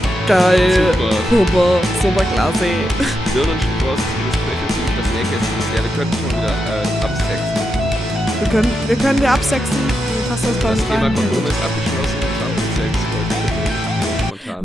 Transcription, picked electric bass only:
\new Staff \with { instrumentName = "Picked electric bass" } { \clef bass \time 4/4 \key a \major \tempo 4 = 167 a,,8 a,,8 a,,8 a,,8 a,,8 e,8 e,,8 a,,8 | a,,8 e,8 a,,8 a,,8 e,,8 fis,8 a,,8 fis,,8 | a,,8 a,,8 a,,8 a,,8 a,,8 e,8 e,,8 a,,8 | a,,8 e,8 a,,8 a,,8 e,,8 fis,8 a,,8 fis,,8 |
a,,8 a,,8 e,8 a,,8 a,,8 a,,8 a,,8 cis,8 | a,,8 a,,8 a,,8 e,,8 a,,8 a,,8 e,8 cis,8 | d,8 d,8 a,8 d,8 d,8 d,8 d,8 b,,8 | b,,8 b,,8 b,,8 fis,,8 b,,8 b,,8 fis,8 b,8 |
a,,8 a,,8 e,8 a,,8 a,,8 a,,8 a,,8 cis,8 | a,,8 a,,8 a,,8 e,,8 a,,8 a,,8 e,8 a,8 | }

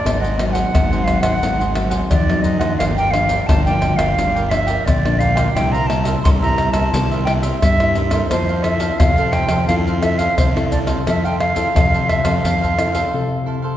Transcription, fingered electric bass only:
\new Staff \with { instrumentName = "Fingered electric bass" } { \clef bass \time 4/4 \key f \major \tempo 4 = 87 aes,,4 aes,,8. aes,,16 aes,,4 f,8 ges,8 | g,,4 g,,8. g,,16 g,,4 bes,,4 | c,4 c,8. c,16 c,4 g,4 | f,4 f,8. f,16 f,4 c,4 |
f,4 f,8. f,16 f,4 r4 | }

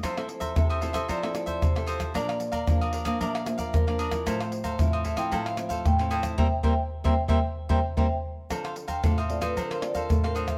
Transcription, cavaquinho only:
\new Staff \with { instrumentName = "Cavaquinho" } { \time 4/4 \key f \major \tempo 4 = 113 <f' a' c'' e''>16 <a' c'' e''>16 r16 <a' c'' e''>8 <a' c'' e''>16 <f' a' c'' e''>16 <a' c'' e''>16 <f' a' c'' e''>16 <a' c'' e''>16 r16 <a' c'' e''>8 <a' c'' e''>16 <f' a' c'' e''>8 | <d' bes' d'' f''>16 <bes' d'' f''>16 r16 <bes' d'' f''>8 <bes' d'' f''>16 <d' bes' d'' f''>16 <bes' d'' f''>16 <d' bes' d'' f''>16 <bes' d'' f''>16 r16 <bes' d'' f''>8 <bes' d'' f''>16 <d' bes' d'' f''>8 | <e' a' c'' f''>16 <a' c'' f''>16 r16 <a' c'' f''>8 <a' c'' f''>16 <e' a' c'' f''>16 <a' c'' f''>16 <e' a' c'' f''>16 <a' c'' f''>16 r16 <a' c'' f''>8 <a' c'' f''>16 <e' a' c'' f''>8 | <bes' c'' e''>16 r16 <bes' c'' e''>16 r8 <bes' c'' e''>16 r16 <bes' c'' e''>16 r8 <bes' c'' e''>16 r16 <bes' c'' e''>16 r8. |
\key d \minor <d' a' c'' f''>16 <a' c'' f''>16 r16 <a' c'' f''>16 <d' a' c'' f''>16 <a' c'' f''>8 <a' c'' f''>16 <d' a' c'' f''>16 <a' c'' f''>16 r16 <a' c'' f''>8 <a' c'' f''>16 <d' a' c'' f''>16 <a' c'' f''>16 | }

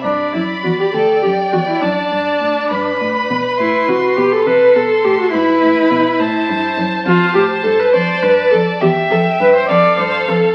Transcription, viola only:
\new Staff \with { instrumentName = "Viola" } { \time 6/8 \key g \major \tempo 4. = 68 d'8 e'8 fis'16 g'16 a'8 g'8 fis'16 e'16 | d'2~ d'8 r8 | e'8 fis'8 g'16 a'16 b'8 a'8 g'16 fis'16 | e'2~ e'8 r8 |
\key f \lydian f'8 g'8 a'16 b'16 c''8 b'8 a'8 | g'8 a'8 b'16 c''16 d''8 c''8 a'8 | }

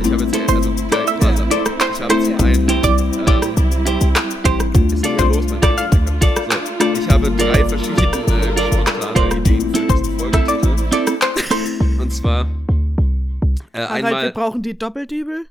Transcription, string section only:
\new Staff \with { instrumentName = "String section" } { \time 4/4 \key c \mixolydian \tempo 4 = 102 << { <a e'>1 | <g e'>1 | <a f'>1 | <g d' bes'>1 |
<a e'>1 | r1 | } \\ { c'1~ | c'1 | d'1 | a'1 |
c'1 | r1 | } >> }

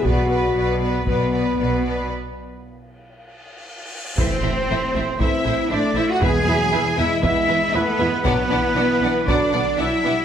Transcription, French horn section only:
\new Staff \with { instrumentName = "French horn section" } { \clef bass \time 4/4 \key a \dorian \tempo 4 = 118 fis'2 b2 | r1 | r2 c'4 a4 | gis8 fis8 e8 gis4. a8 gis8 |
fis8 e4. d4 fis8 g8 | }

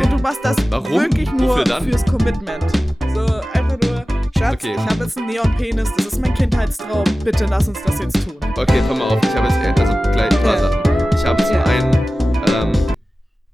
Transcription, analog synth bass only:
\new Staff \with { instrumentName = "Analog synth bass" } { \clef bass \time 4/4 \key a \minor \tempo 4 = 111 a,,8 r16 a,16 a,,8 r8 g,,8 g,,8 r16 f,,16 g,,16 f,,16 | e,,8 r16 e,16 d,8 c,4 d,8 b,,8 g,,8 | a,,8 r16 a,16 a,,8 r8 g,,8 g,,8 r16 f,,16 g,,16 f,,16 | e,,8 r16 e,16 d,8 c,4 d,16 b,,16 g,,16 r16 f,,16 g,,16 |
a,,8 r16 a,16 r16 a,,16 r16 a,,16 g,,8 g,,8 b,,8 f,,8 | e,,8 r16 e,16 r16 d,16 c,4 b,,8 r16 a,,16 f,,16 g,,16 | }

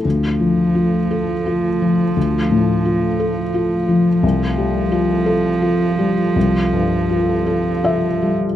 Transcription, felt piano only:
\new Staff \with { instrumentName = "Felt piano" } { \time 3/4 \key d \minor \tempo 4 = 85 << { r2. | r2. | r2. | r2 e''4 | } \\ { d,8 f8 f'8 a'8 f'8 f8 | d,8 a,8 f'8 a'8 f'8 f8 | c,8 g8 f'8 a'8 f'8 g8 | c,8 g,8 f'8 a'8 f'8 g8 | } >> }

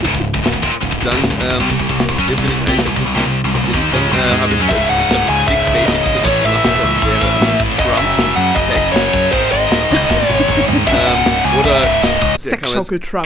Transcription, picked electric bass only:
\new Staff \with { instrumentName = "Picked electric bass" } { \clef bass \time 4/4 \key cis \minor \tempo 4 = 156 cis,,16 cis,,8 cis,,16 cis,,16 cis,,16 dis,,16 r16 cis,,16 cis,,16 cis,,16 e,,16 cis,,16 cis,,16 cis,,16 cis,,16 | c,16 c,16 c,16 c,8 c,16 fis,16 c,16 c,16 c,8 c16 c,16 c,16 c,16 c,16 | c,16 c,8 c,16 c,16 c,16 dis,8 cis,8 c,8 gis,8. fis,16 | cis,,8 cis,,8 cis,,8 cis,8 cis,,8 cis,,8 cis,,8 gis,,8 |
a,,8 a,,8 e,,8 cis,8 a,,8 a,,8 a,,8 gis,,8 | fis,,8 fis,,8 fis,,8 fis,8 fis,,8 fis,,8 fis,,8 fis,8 | gis,,8 gis,,8 dis,,8 cis,8 gis,,8 gis,,8 gis,,8 gis,8 | cis,,8 cis,,8 cis,,8 cis,8 cis,,8 cis,,8 cis,,8 cis,8 | }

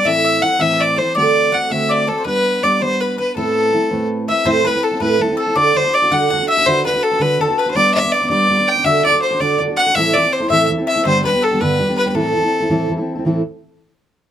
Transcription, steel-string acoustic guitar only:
\new Staff \with { instrumentName = "Steel-string acoustic guitar" } { \time 6/8 \key a \dorian \tempo 4. = 109 <a, e c' e' a'>4 <e c' e' a'>8 <a, e c' e' a'>4 <c' e' a'>8 | <d a c' fis' a'>4 <a c' fis' a'>8 <d a c' fis' a'>4 <c' a'>8 | <g b d' b'>4 <g b d' b'>8 <g b d' b'>4 <b d' b'>8 | <a, a c' e' b'>4 <a c' e' b'>8 <a, a c' e' b'>4 <c' e' b'>8 |
<a, a c' e' a'>8 <a c' e' a'>16 <c' e' a'>8 <c' e' a'>16 <a, a c' e' a'>8 <a c' e' a'>16 <c' e' a'>8 <c' e' a'>16 | <d d' fis' a'>8 <d fis' a'>16 <d' fis' a'>8 <d' fis' a'>16 <d d' fis' a'>8 <d d' fis' a'>16 <d' fis' a'>8 <d' fis' a'>16 | <d d' fis' b'>8 <d d' fis' b'>16 <d' fis' b'>8 <d' fis' b'>16 <d d' fis' b'>8 <d d' fis' b'>16 <d' fis' b'>8 <d' fis' b'>16 | <g b d' b'>8 <g b d'>16 <b d' b'>8 <b d' b'>16 <g b d' b'>8 <g b d' b'>16 <b d' b'>8 <b d' b'>16 |
<d d' fis' a'>8 <d d' fis' a'>16 a'8 <d' fis' a'>16 <d d' fis' a'>8 <d d' fis' a'>16 <d' fis' a'>8 <d' fis' a'>16 | <a, e c' e' a'>8 <e c' e'>16 <c' e' a'>8 <c' e' a'>16 <a, e c' e' a'>8 <e c' e' a'>16 <c' e' a'>8 <c' e' a'>16 | <g, d g b d' g'>8 <g b d' g'>16 <g b d' g'>8 <g b d' g'>16 <g, d g b d' g'>8 <g b d' g'>16 <g b d' g'>8 <g b d' g'>16 | <a, e c' e' a'>8 <e c' e' a'>16 <c' e' a'>8 <c' e' a'>16 <a, e c' e' a'>8 <e c' e' a'>16 <c' e' a'>8 <c' e' a'>16 |
<a, e c' e' a'>8 r2 r8 | }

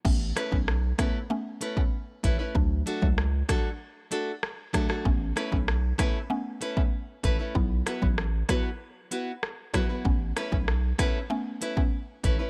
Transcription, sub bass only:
\new Staff \with { instrumentName = "Sub bass" } { \clef bass \time 4/4 \key a \major \tempo 4 = 96 a,,8 r16 b,,8. r2 a,,16 r16 | d,8 r16 cis,8. r2 r8 | a,,8 r16 b,,8. r2 a,,16 r16 | b,,8 r16 a,,8. r2 r8 |
a,,8 r16 b,,8. r2 a,,16 r16 | }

